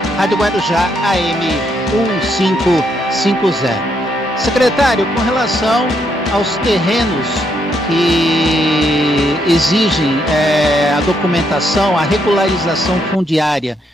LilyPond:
<<
  \new Staff \with { instrumentName = "Electric slide guitar" } { \time 4/4 \key g \major \tempo 4 = 164 r8 bes''8 g''8 bes''8 g''8 bes''8 g''8 e''8~ | e''8 r4 d''8 g''8 bes''8 g''4~ | g''4 r2. | r1 |
r1 | r1 | r1 | r1 |
r1 | }
  \new Staff \with { instrumentName = "Overdriven electric guitar" } { \time 4/4 \key g \major <g, d g b d' g'>8 <g b d' g'>4 <g b d' g'>8 <g, d g b d' g'>8 <g b d' g'>8 <g b d' g'>8 <g b d' g'>8 | <c g c' e' g'>8 <c' e' g'>4 <c' e' g'>8 <c g c' e' g'>8 <c' e' g'>8 <g c' e' g'>8 <c' e' g'>8 | <c g c' e' g'>8 <c' e' g'>4 <c' e' g'>8 <c g c' e' g'>8 <c' e' g'>8 <g c' e' g'>8 <c' e' g'>8 | <g, d g b d' g'>8 <g, d g b d' g'>8 <g, d g b d' g'>8 <g, d g b d' g'>8 <g, d g b d' g'>8 <g, d g b d' g'>8 <g, d g b d' g'>8 <g, d g b d' g'>8 |
<e, b, e g e' g'>8 <e, b, e g e' g'>8 <e, b, e g e' g'>8 <e, b, e g e' g'>8 <e, b, e g e' g'>8 <e, b, e g e' g'>8 <e, b, e g e' g'>8 <e, b, e g e' g'>8 | <g, d g b d' g'>8 <g, d g b d' g'>8 <g, d g b d' g'>8 <g, d g b d' g'>8 <g, d g b d' g'>8 <g, d g b d' g'>8 <g, d g b d' g'>8 <g, d g b d' g'>8 | <c e g e' g'>8 <c e g e' g'>8 <c e g e' g'>8 <c e g e' g'>8 <c e g e' g'>8 <c e g e' g'>8 <c e g e' g'>8 <c e g e' g'>8 | <g, d g b d' g'>8 <g, d g b d' g'>8 <g, d g b d' g'>8 <g, d g b d' g'>8 <g, d g b d' g'>8 <g, d g b d' g'>8 <g, d g b d' g'>8 <g, d g b d' g'>8 |
<e, b, e g e' g'>8 <e, b, e g e' g'>8 <e, b, e g e' g'>8 <e, b, e g e' g'>8 <e, b, e g e' g'>8 <e, b, e g e' g'>8 <e, b, e g e' g'>8 <e, b, e g e' g'>8 | }
  \new DrumStaff \with { instrumentName = "Drums" } \drummode { \time 4/4 <bd cymr sn>8 cymr8 <bd cymr sn>8 cymr8 <bd cymr sn>8 cymr8 <bd cymr sn>8 cymr8 | <cymc bd sn>8 cymr8 <bd cymr sn>8 cymr8 <bd cymr sn>8 cymr8 <bd cymr sn>8 cymr8 | r4 r4 r4 r4 | <cymc bd sn>4 <cymc bd sn>4 <cymc bd sn>4 <cymc bd sn>4 |
<cymc bd sn>4 <cymc bd sn>4 <cymc bd sn>4 <cymc bd sn>4 | <cymc bd sn>4 <cymc bd sn>4 <cymc bd sn>4 <cymc bd sn>4 | <cymc bd sn>4 <cymc bd sn>4 <cymc bd sn>4 <cymc bd sn>4 | <cymc bd sn>4 <cymc bd sn>4 <cymc bd sn>4 <cymc bd sn>4 |
<cymc bd sn>4 <cymc bd sn>4 <cymc bd sn>4 <cymc bd sn>4 | }
>>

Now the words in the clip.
Rádio Guarujá AM 1550. Secretário, com relação aos terrenos que exigem é, a documentação, a regularização fundiária,